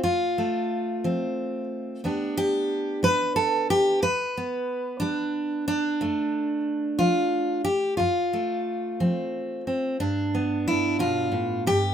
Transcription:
0.03 0.63 F2 medium
0.03 2.03 F4 medium
0.38 2.00 A3 soft
1.04 1.64 F3 medium
1.04 2.00 C4 medium
2.04 2.64 E2 medium
2.04 3.99 B3 soft
2.04 3.99 D4 soft
2.04 2.37 G4 soft
2.37 3.03 G4 medium
3.03 3.63 G3 medium
3.03 3.35 B4 loud
3.36 3.69 A4 medium
3.70 4.02 G4 loud
4.02 4.62 E2 medium
4.02 5.68 B4 loud
4.37 5.98 B3 soft
5.00 5.61 G3 medium
5.00 5.66 D4 medium
5.68 7.66 D4 medium
6.01 6.60 F2 medium
6.01 7.96 A3 soft
6.99 7.60 F3 medium
6.99 7.64 F4 medium
7.64 7.97 G4 medium
7.97 8.59 F2 medium
7.97 9.99 F4 medium
8.33 9.97 A3 soft
9.00 9.60 F3 medium
9.00 9.66 C4 soft
9.67 9.96 C4 soft
10.00 11.65 G2 medium
10.00 11.33 D4 medium
10.35 11.93 B3 soft
10.68 11.00 E4 medium
10.99 11.31 B2 medium
10.99 11.66 F4 medium
11.32 11.65 A2 medium
11.66 11.93 G2 medium
11.66 11.93 G4 loud

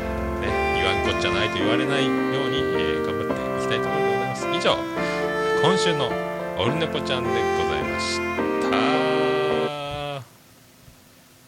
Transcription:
0.00 1.56 F1 medium
0.00 1.56 F2 medium
0.00 0.35 A3 medium
0.00 0.35 F4 medium
0.00 1.62 F4 medium
0.00 0.35 C5 medium
0.48 0.92 A3 medium
0.48 0.92 F4 medium
0.48 1.07 G4 loud
0.48 0.92 C5 medium
1.05 1.48 A3 medium
1.05 1.49 F4 medium
1.05 1.61 F4 medium
1.05 1.49 D5 medium
1.60 3.25 C2 medium
1.60 3.25 C3 medium
1.60 2.04 A#3 medium
1.60 2.05 D#4 medium
1.60 1.92 D#4 medium
1.60 3.29 G4 loud
1.60 2.05 C5 medium
1.91 2.46 C4 medium
2.17 2.61 A#3 medium
2.17 2.61 D#4 medium
2.17 2.61 C5 medium
2.74 3.17 A#3 medium
2.74 3.17 D#4 medium
2.74 3.18 A#4 medium
3.29 4.94 C2 medium
3.29 4.94 C3 medium
3.29 3.73 G3 medium
3.29 3.73 E4 medium
3.29 4.68 G4 loud
3.29 3.74 C5 loud
3.85 4.29 G3 medium
3.85 4.29 E4 medium
3.85 4.37 G4 medium
3.85 4.30 C5 medium
4.41 4.85 G3 medium
4.41 4.86 E4 medium
4.41 4.67 F4 medium
4.41 4.86 C5 medium
4.69 4.99 E4 medium
4.96 6.63 D2 medium
4.96 6.63 D3 medium
4.96 5.41 F3 medium
4.96 5.41 E4 medium
4.96 5.25 F4 medium
4.96 6.34 A4 loud
4.96 5.42 D5 medium
5.25 6.35 A4 loud
5.54 5.98 F3 medium
5.54 5.99 E4 medium
5.54 5.99 D5 medium
6.10 6.55 F3 medium
6.10 6.55 E4 medium
6.10 6.55 D5 medium
6.10 6.37 F5 medium
6.39 6.66 C5 medium
6.67 8.34 F1 medium
6.67 8.34 F2 medium
6.67 7.12 A3 medium
6.67 8.39 F4 medium
6.67 7.12 F4 medium
6.67 7.13 C5 medium
7.24 7.69 A3 medium
7.24 7.69 F4 medium
7.24 7.78 G4 loud
7.24 7.70 C5 medium
7.81 8.25 A3 medium
7.81 8.26 F4 medium
7.81 8.41 F4 medium
7.81 8.26 C5 medium
8.37 9.69 C2 medium
8.37 9.69 C3 medium
8.37 8.82 A#3 medium
8.37 8.82 D#4 medium
8.37 8.66 D#4 medium
8.37 9.69 G4 loud
8.37 8.82 C5 medium
8.67 9.19 C4 medium
8.93 9.38 A#3 medium
8.93 9.38 D#4 medium
8.93 9.38 C5 medium
9.50 9.69 A#3 medium
9.50 9.69 D#4 medium
9.50 9.69 C5 medium

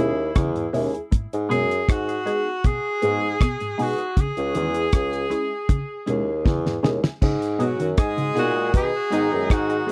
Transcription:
0.00 0.31 D#2 medium
0.00 0.11 B2 medium
0.00 0.20 G#3 medium
0.00 0.20 C#4 medium
0.00 0.20 E4 medium
0.00 0.74 E4 medium
0.00 0.20 G#4 loud
0.35 0.69 E2 loud
0.35 0.49 C#3 medium
0.35 kick loud
0.35 cross-stick loud
0.35 closed hi-hat medium
0.55 0.68 G#2 medium
0.55 closed hi-hat soft
0.73 0.91 D#2 medium
0.73 0.87 B2 medium
0.73 0.96 G#3 medium
0.73 0.96 C#4 medium
0.73 0.93 E4 medium
0.73 0.92 G#4 loud
0.73 open hi-hat medium
0.94 1.01 E4 soft
0.94 1.01 G#4 soft
0.94 closed hi-hat soft
1.11 1.25 G#2 medium
1.11 kick loud
1.11 closed hi-hat medium
1.33 1.48 G#2 loud
1.33 closed hi-hat medium
1.49 1.84 F#2 medium
1.49 1.63 B2 medium
1.49 1.72 G#3 medium
1.49 1.72 B3 medium
1.49 1.72 D#4 medium
1.49 1.72 G#4 loud
1.49 1.93 G#4 loud
1.49 closed hi-hat medium
1.71 closed hi-hat medium
1.89 2.22 G#2 medium
1.89 2.67 F#4 loud
1.89 kick loud
1.89 cross-stick loud
1.89 closed hi-hat medium
2.09 closed hi-hat medium
2.26 2.48 G#3 medium
2.26 2.48 B3 medium
2.26 2.49 D#4 medium
2.26 2.49 G#4 loud
2.26 closed hi-hat medium
2.64 2.78 B2 medium
2.64 3.83 G#4 loud
2.64 kick medium
2.64 closed hi-hat medium
3.02 3.16 G#2 medium
3.02 3.36 G#2 medium
3.02 3.24 G#3 medium
3.02 3.25 B3 medium
3.02 3.25 D#4 medium
3.02 3.25 G#4 medium
3.02 closed hi-hat medium
3.41 3.54 B2 medium
3.41 kick loud
3.41 cross-stick loud
3.41 closed hi-hat medium
3.60 3.73 G#2 medium
3.60 closed hi-hat soft
3.78 3.93 B2 medium
3.78 4.01 G#3 medium
3.78 4.01 B3 medium
3.78 3.98 D#4 medium
3.78 3.98 G#4 loud
3.78 open hi-hat medium
3.82 4.22 F#4 medium
3.98 4.06 D#4 soft
3.98 4.06 G#4 soft
3.98 closed hi-hat soft
4.17 4.30 C#3 medium
4.17 6.47 G#4 loud
4.17 kick loud
4.17 closed hi-hat medium
4.37 4.53 C#2 loud
4.37 closed hi-hat medium
4.54 4.89 E2 medium
4.54 4.69 D#3 medium
4.54 4.77 G#3 medium
4.54 4.77 C#4 medium
4.54 4.77 E4 medium
4.54 4.77 G#4 loud
4.54 closed hi-hat medium
4.74 closed hi-hat medium
4.93 5.26 C#2 medium
4.93 kick loud
4.93 cross-stick loud
4.93 closed hi-hat medium
5.13 closed hi-hat medium
5.30 5.53 G#3 medium
5.30 5.53 C#4 medium
5.30 5.53 E4 medium
5.30 5.53 G#4 loud
5.30 closed hi-hat medium
5.69 5.83 C#3 medium
5.69 kick loud
5.69 closed hi-hat medium
6.06 6.41 D#2 medium
6.06 6.21 B2 medium
6.06 6.29 G#3 medium
6.06 6.29 C#4 medium
6.06 6.30 E4 medium
6.06 6.30 G#4 medium
6.06 closed hi-hat medium
6.45 6.79 E2 medium
6.45 6.59 C#3 medium
6.45 kick loud
6.45 snare medium
6.65 6.78 G#2 medium
6.65 snare medium
6.83 7.01 D#2 medium
6.83 6.97 B2 medium
6.83 7.05 G#3 medium
6.83 7.06 C#4 medium
6.83 7.02 E4 medium
6.83 7.02 G#4 loud
6.83 snare medium
7.03 7.11 E4 soft
7.03 7.11 G#4 soft
7.03 snare medium
7.22 7.72 G#2 loud
7.22 7.35 C#3 medium
7.22 kick loud
7.22 crash medium
7.42 closed hi-hat medium
7.59 7.73 B2 medium
7.59 7.90 F#3 medium
7.59 7.82 G#3 medium
7.59 7.82 B3 medium
7.59 7.82 D#4 medium
7.59 7.90 F#4 medium
7.59 7.82 G#4 loud
7.59 closed hi-hat medium
7.79 7.96 F#2 medium
7.79 7.92 D#3 medium
7.79 closed hi-hat medium
7.97 8.31 G#2 medium
7.97 8.70 G#3 loud
7.97 8.70 G#4 loud
7.97 kick loud
7.97 cross-stick loud
7.97 closed hi-hat loud
8.17 8.30 C#3 medium
8.17 closed hi-hat medium
8.34 8.69 A#2 medium
8.34 8.50 B2 medium
8.34 8.58 G#3 medium
8.34 8.58 B3 medium
8.34 8.58 D#4 medium
8.34 8.58 G#4 loud
8.34 closed hi-hat medium
8.39 8.73 F#4 loud
8.74 8.91 B2 loud
8.74 8.90 D#3 medium
8.74 8.90 D#4 medium
8.74 9.55 G#4 loud
8.74 kick loud
8.74 closed hi-hat medium
9.10 9.30 G#2 medium
9.10 9.84 D#3 medium
9.10 9.29 G#3 medium
9.10 9.30 B3 medium
9.10 9.30 D#4 medium
9.10 9.84 D#4 medium
9.10 9.31 G#4 loud
9.10 closed hi-hat medium
9.31 9.48 F#2 medium
9.31 9.52 G#3 medium
9.31 9.52 B3 medium
9.31 9.53 D#4 medium
9.31 9.53 G#4 medium
9.50 9.84 G#2 loud
9.50 9.91 F#4 medium
9.50 kick loud
9.50 cross-stick loud
9.50 closed hi-hat medium
9.69 9.77 D#4 soft
9.69 9.77 G#4 soft
9.69 closed hi-hat soft
9.87 9.91 G#3 medium
9.87 9.91 B3 medium
9.87 9.91 D#4 medium
9.87 9.91 G#4 loud

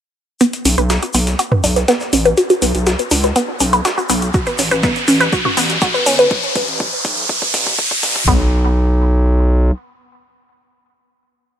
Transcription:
0.41 0.49 B3 loud
0.41 closed hi-hat medium
0.41 closed hi-hat soft
0.41 riser medium
0.41 shaker medium
0.53 closed hi-hat soft
0.53 shaker soft
0.65 0.76 B1 medium
0.65 0.74 C#4 medium
0.65 closed hi-hat medium
0.65 open hi-hat loud
0.65 shaker medium
0.78 0.98 B1 loud
0.78 0.86 B4 loud
0.78 closed hi-hat soft
0.78 shaker soft
0.90 0.95 F#4 medium
0.90 snare loud
0.90 closed hi-hat soft
0.90 open hi-hat medium
0.90 shaker medium
1.03 1.14 F#4 medium
1.03 closed hi-hat soft
1.03 shaker soft
1.14 1.35 B1 medium
1.14 1.23 B3 medium
1.14 closed hi-hat medium
1.14 open hi-hat loud
1.14 shaker medium
1.27 snare medium
1.27 closed hi-hat soft
1.27 shaker soft
1.39 1.44 F#4 medium
1.39 closed hi-hat medium
1.39 closed hi-hat soft
1.39 shaker soft
1.52 1.60 B4 medium
1.52 mid tom medium
1.64 1.84 B1 medium
1.64 1.76 D4 medium
1.64 closed hi-hat medium
1.64 open hi-hat loud
1.64 shaker medium
1.76 1.81 B4 medium
1.76 snare soft
1.76 closed hi-hat soft
1.76 shaker soft
1.88 1.97 B3 loud
1.88 snare loud
1.88 closed hi-hat medium
1.88 closed hi-hat soft
1.88 shaker soft
2.00 snare soft
2.00 shaker soft
2.13 2.33 A1 loud
2.13 2.22 C#4 medium
2.13 closed hi-hat medium
2.13 open hi-hat loud
2.13 shaker medium
2.25 2.34 B4 loud
2.25 closed hi-hat soft
2.25 shaker soft
2.37 2.43 F#4 medium
2.37 closed hi-hat medium
2.37 closed hi-hat soft
2.37 shaker soft
2.50 2.61 F#4 medium
2.50 closed hi-hat soft
2.50 shaker soft
2.62 2.72 B1 medium
2.62 2.71 B3 medium
2.62 closed hi-hat medium
2.62 open hi-hat loud
2.62 shaker medium
2.75 2.95 B1 medium
2.75 closed hi-hat soft
2.75 shaker soft
2.87 2.92 F#4 medium
2.87 snare loud
2.87 closed hi-hat medium
2.87 closed hi-hat soft
2.87 shaker medium
2.99 3.08 B4 medium
2.99 closed hi-hat soft
2.99 shaker soft
3.11 3.31 C#2 loud
3.11 3.23 D4 medium
3.11 closed hi-hat medium
3.11 open hi-hat loud
3.11 shaker loud
3.24 3.29 B4 medium
3.24 snare soft
3.24 closed hi-hat soft
3.24 shaker soft
3.36 3.45 B3 loud
3.36 closed hi-hat medium
3.36 closed hi-hat soft
3.36 shaker medium
3.60 3.81 B1 medium
3.60 3.69 C#4 medium
3.60 closed hi-hat medium
3.60 open hi-hat loud
3.60 shaker medium
3.73 3.81 B4 loud
3.73 closed hi-hat soft
3.73 shaker soft
3.85 3.90 F#4 medium
3.85 snare loud
3.85 closed hi-hat medium
3.85 closed hi-hat soft
3.85 shaker medium
3.98 4.09 F#4 medium
3.98 shaker soft
4.10 4.30 B1 medium
4.10 4.18 B3 medium
4.10 closed hi-hat medium
4.10 open hi-hat loud
4.10 shaker loud
4.22 closed hi-hat soft
4.22 shaker soft
4.34 4.39 F#4 medium
4.34 kick loud
4.34 closed hi-hat medium
4.34 closed hi-hat soft
4.34 shaker medium
4.46 4.55 B4 medium
4.46 closed hi-hat soft
4.46 shaker soft
4.58 4.69 A1 loud
4.58 4.71 C#4 medium
4.58 closed hi-hat medium
4.58 open hi-hat loud
4.58 shaker loud
4.71 4.91 A1 medium
4.71 4.76 B4 medium
4.71 closed hi-hat soft
4.71 shaker soft
4.83 4.92 B3 loud
4.83 kick loud
4.83 snare loud
4.83 closed hi-hat soft
4.83 open hi-hat medium
4.83 shaker medium
4.95 closed hi-hat soft
4.95 shaker soft
5.08 5.28 A1 medium
5.08 5.17 C#4 medium
5.08 closed hi-hat medium
5.08 open hi-hat loud
5.08 shaker medium
5.20 5.29 B4 loud
5.20 snare medium
5.20 closed hi-hat soft
5.20 shaker soft
5.33 5.38 F#4 medium
5.33 kick loud
5.33 closed hi-hat medium
5.33 closed hi-hat soft
5.33 shaker soft
5.45 5.57 F#4 medium
5.45 mid tom medium
5.57 5.77 A1 medium
5.57 5.66 B3 medium
5.57 closed hi-hat medium
5.57 open hi-hat loud
5.57 shaker loud
5.69 snare soft
5.69 closed hi-hat soft
5.69 shaker soft
5.81 5.87 F#4 medium
5.81 kick loud
5.81 snare loud
5.81 closed hi-hat medium
5.81 closed hi-hat soft
5.81 shaker medium
5.94 6.03 B4 medium
5.94 snare soft
5.94 shaker soft
6.06 6.27 G1 loud
6.06 6.18 C#4 medium
6.06 closed hi-hat medium
6.06 open hi-hat loud
6.06 shaker loud
6.19 6.24 B4 medium
6.19 closed hi-hat soft
6.19 shaker soft
6.31 kick loud
6.31 closed hi-hat soft
6.43 closed hi-hat soft
6.55 6.66 A1 medium
6.55 kick loud
6.55 open hi-hat loud
6.68 6.88 A1 medium
6.68 closed hi-hat soft
6.80 kick loud
6.80 closed hi-hat soft
6.93 closed hi-hat soft
7.05 7.25 B1 loud
7.05 kick loud
7.05 open hi-hat loud
7.17 closed hi-hat soft
7.29 kick loud
7.29 closed hi-hat soft
7.42 kick medium
7.54 7.74 A1 medium
7.54 kick loud
7.54 open hi-hat loud
7.67 kick medium
7.67 closed hi-hat soft
7.79 kick loud
7.79 closed hi-hat soft
7.91 kick medium
8.03 8.23 A1 medium
8.03 kick loud
8.03 open hi-hat loud
8.16 kick loud
8.16 closed hi-hat soft
8.28 9.71 B1 loud
8.28 8.51 B3 medium
8.28 kick loud
8.28 open hi-hat medium

